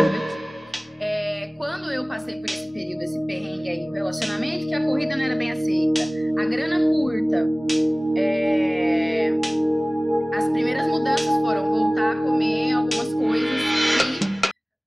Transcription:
0.08 D#1 D#4 A#4 D#5
0.74 open hi-hat
2.48 open hi-hat
4.22 open hi-hat
5.96 open hi-hat
7.04 D#1 G#5
7.69 open hi-hat
9.43 open hi-hat
11.17 open hi-hat
12.91 open hi-hat
13.13 reverse cymbal
13.99 D#1 D#4 A#4 D#5, kick, snare, closed hi-hat, riser
14.21 closed hi-hat, high conga
14.43 kick, snare, closed hi-hat

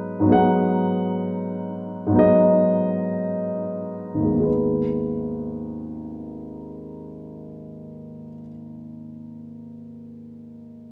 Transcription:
Already playing: G#2 F#3 B3 D#4 G#4 B4
0.20 G#2 F#3
0.26 B3 D#4
0.31 G#4 F#5
2.07 G#2 F#3
2.12 B3 D#4
2.18 G#4 D#5
4.14 G#1
4.20 D#2
4.24 G#3
4.30 B3
4.34 D#4
4.40 G#4 B4

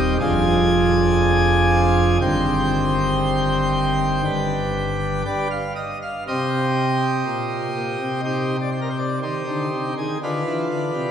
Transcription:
Already playing: D#1 D#2 G3 C4 G4 D#5
0.20 F1 F2 F3 D4 G#4 G#5
2.21 G1 G2 D#3 C4 C5 G5
4.25 G1 G2 D3 D4 B4
5.25 G4 B4 D5
5.51 F5
5.76 D#5
6.02 F5
6.28 C3 G4 C5 D#5
7.26 A#2
7.76 A#2
8.01 C3
8.25 D#4 G4 C5
8.62 D5
8.72 C5
8.82 A#4
8.90 C5
8.99 D5
9.23 D#3 D#4 G4 C5
9.47 D3
9.74 C3
9.98 D#3 G#4
10.23 D3 D4 F4 B4
10.47 E3
10.71 D3
10.94 C3

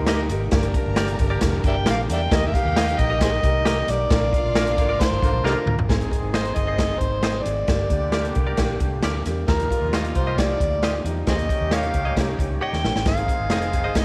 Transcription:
Already playing: D2 G3 A#3 D#4 C5 C6
0.07 D#4 G4 A#4 D#5, snare, closed hi-hat
0.29 G#1 D#4 G4 A#4, closed hi-hat
0.51 G1 D3 D4 G4 A#4 A#5, kick, snare, closed hi-hat
0.63 closed hi-hat
0.74 D4 G4 A#4, kick, closed hi-hat
0.86 G1
0.96 D4 G4 A#4 D5, snare, closed hi-hat
1.08 closed hi-hat
1.19 G1 D4 G4 A#4, kick, closed hi-hat
1.30 G4 A#4 D5
1.41 F1 D4 G4 A#4, kick, snare, closed hi-hat
1.64 G1 D4 G4 A#4 D5 E5 G5, kick, closed hi-hat
1.78 G3 G4
1.86 A#1 G#3 D4 G4 G#4 A#4 D5, snare, closed hi-hat
1.91 F5
1.95 A#3 A#4
2.02 C4 C5
2.09 E2 D4 G4 A#4 D5 E5 G5, closed hi-hat
2.17 D#4 D#5
2.26 F4 F5
2.31 D#2 D#3 G3 D#4 G4 A#4 D#5 G5, kick, snare, closed hi-hat
2.47 E5
2.54 D#4 G4 A#4 F5, kick, closed hi-hat
2.65 D#2
2.76 D#4 G4 A#4 D#5, snare, closed hi-hat
2.88 closed hi-hat
2.99 A#1 D#4 G4 A#4 D#5, kick, closed hi-hat
3.10 G4 A#4 D#5
3.21 D#4 G4 G#4 A#4 C5 D#5, kick, snare, closed hi-hat
3.43 C2 D#4 G4 A#4, kick, closed hi-hat
3.65 D#4 G4 A#4 D#5, snare, closed hi-hat
3.88 B1 D#4 G4 A#4 D5, snare, closed hi-hat
4.09 A#1 D3 F3 A#3 D4 F4 A#4 F5, kick, snare, closed hi-hat
4.33 D4 F4 A#4, kick, closed hi-hat
4.44 A#1
4.55 D4 F4 A#4 D5, snare, closed hi-hat
4.67 closed hi-hat
4.77 G#1 D3 A#3 D4 F4 A#4, kick, closed hi-hat
4.89 F4 A#4 D5
5.00 D4 F4 A#4 C5, kick, snare, closed hi-hat
5.11 G1
5.22 G#1 D3 A#3 D4 F4 A#4, kick, closed hi-hat
5.33 A#1
5.44 C2 D3 A#3 D4 D#4 F4 G4 A#4 D5, snare
5.66 D2 D4 F4 A#4, mid tom
5.78 A#1, floor tom
5.88 G#1 D#3 G#3 C4 D#4 G#4, kick, snare, closed hi-hat
6.01 closed hi-hat
6.11 C4 D#4 G#4, kick, closed hi-hat
6.22 G#1
6.34 G#4 C5 D#5, snare, closed hi-hat
6.45 closed hi-hat
6.55 G1 C4 D#4 G#4 D#5, kick, closed hi-hat
6.67 G#4 C5 D#5
6.77 C4 D#4 G#4, kick, snare, closed hi-hat
6.98 G#1 C4 D#4 G#4 C5, kick, closed hi-hat
7.22 C4 D#4 G#4 C5 D#5, snare, closed hi-hat
7.43 G#1 C4 D#4 G#4 D5, closed hi-hat
7.68 G1 D3 G3 A#3 D4 G4, kick, snare, closed hi-hat
7.90 D2 A#3 D4 G4, kick, closed hi-hat
8.12 A#3 D4 G4 A#4 D5, snare, closed hi-hat
8.25 closed hi-hat
8.35 C2 A#3 D4 G4, kick, closed hi-hat
8.47 G4 A#4 D5
8.57 A#1 A#3 D4 G4, kick, snare, closed hi-hat
8.80 C2 A#3 D4 G4, kick, closed hi-hat
9.03 D2 A#3 D4 G4 A#4 D5, snare, closed hi-hat
9.26 E2 A#3 D4 G4, snare, closed hi-hat
9.47 D#2 A#2 F3 G3 D#4 F4 G4 A#4, kick, snare, closed hi-hat
9.60 closed hi-hat
9.70 D#4 F4 G4, kick, closed hi-hat
9.82 D#2
9.93 D#4 F4 G4 D#5, snare, closed hi-hat
10.05 closed hi-hat
10.15 C2 D#4 F4 G4 C5, kick, closed hi-hat
10.27 F4 G4 D#5
10.38 D#4 F4 G4 D5, kick, snare, closed hi-hat
10.60 D2 D#4 F4 G4, kick, closed hi-hat
10.82 D#4 F4 G4 D#5, snare, closed hi-hat
11.04 E2 D#4 F4 G4, closed hi-hat
11.27 D#2 D#3 C#4 D#4 G4 G#4 C5 D#5, kick, snare, closed hi-hat
11.39 closed hi-hat
11.49 C#4 D#4 G4, kick, closed hi-hat
11.61 D#2
11.71 C#4 D#4 G4 C#5 D#5 F5, snare, closed hi-hat
11.83 closed hi-hat
11.94 C#2 C#4 D#4 G4, kick, closed hi-hat
12.05 G4 C#5 D#5
12.16 C2 C#4 D#4 G4, kick, snare, closed hi-hat
12.39 C#2 C#4 D#4 G4, kick, closed hi-hat
12.61 C#4 D#4 G4 C#5 D#5 G5
12.73 D#2, snare
12.84 A#1 C#4 D#4 G4, snare
12.96 A1, snare
13.05 G#1 D#3 G#3 C4 D#4 G#4 F5, kick, snare, closed hi-hat
13.17 closed hi-hat
13.28 C4 D#4 G#4, kick, closed hi-hat
13.40 G#1
13.50 F1 C4 D#4 G#4 C5 D#5, snare, closed hi-hat
13.62 closed hi-hat
13.73 C4 D#4 G#4, kick, closed hi-hat
13.84 G1 G#4 C5 D#5
13.95 C4 D#4 G#4 D#5, kick, snare, closed hi-hat

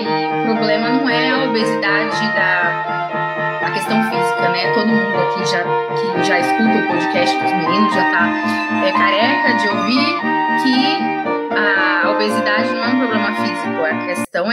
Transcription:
0.04 D#3 D#4 A#4 G5
0.30 D#3 D#4 A#4
0.56 D#3 D#4 A#4 F5
0.81 D#3 D#4 A#4
1.07 D#3 D#4 A#4 D#5
1.33 D#3 D#4 A#4
1.59 D#3 D#4 A#4 C5
1.84 D#3 D#4 A#4 D5
2.10 D#3 F4 A4 D#5
2.35 D#3 F4 A4
2.61 D#3 F4 A4
2.86 D#3 F4 A4 F5
3.11 D#3 F4 A4 D#5
3.37 D#3 F4 A4
3.62 D#3 F4 A4 A5
3.87 D#3 F4 A4 G5
4.12 D3 F4 A#4 F5
4.37 D3 F4 A#4
4.63 D3 F4 A#4 D#5
4.87 D3 F4 A#4
5.13 D3 F4 A#4 D5
5.39 D3 F4 A#4
5.64 D3 F4 A#4
5.89 D3 F4 A#4
6.14 C3 D#4 G4 G5
6.40 C3 D#4 G4
6.65 C3 D#4 G4
6.90 C3 D#4 G4 A5
7.15 C3 D#4 G4 G5
7.41 C3 D#4 G4
7.66 C3 D#4 G4 C6
7.92 C3 D#4 G4 A#5
8.17 A2 D#4 F4 A5
8.42 A2 D#4 F4
8.68 A2 D#4 F4
8.93 A2 D#4 F4 C6
9.19 A#2 D4 F4 A#5
9.44 A#2 D4 F4
9.70 A#2 D4 F4 D#6
9.95 A#2 D4 F4 D6
10.22 D#2 D#4 G4 A#5
10.47 D#2 D#4 G4
10.73 D#2 D#4 G4 G5
10.98 D#2 D#4 G4
11.25 F2 D4 A#4 D5
11.50 F2 D4 A#4 F5
11.64 D#5
11.76 F2 D#4 A4 D5
12.01 F2 D#4 A4 C5
12.28 A#2 D4 F4 C5
12.56 A#2 D4 F4
12.83 A#2 D4 F4 A#4
13.10 A#2 D4
13.37 A#2 D4
13.63 A#2 D4 G4
13.90 A#2 D4 F4
14.16 A#2 D4

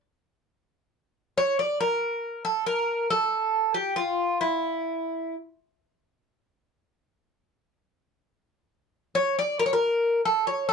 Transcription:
1.38 C#5
1.59 D5
1.81 A#4
2.45 A4
2.66 A#4
3.10 A4
3.74 G4
3.96 F4
4.41 E4
9.15 C#5
9.39 D5
9.59 A#4
9.66 C#5
9.73 A#4
10.25 A4
10.47 C#5
10.69 A4

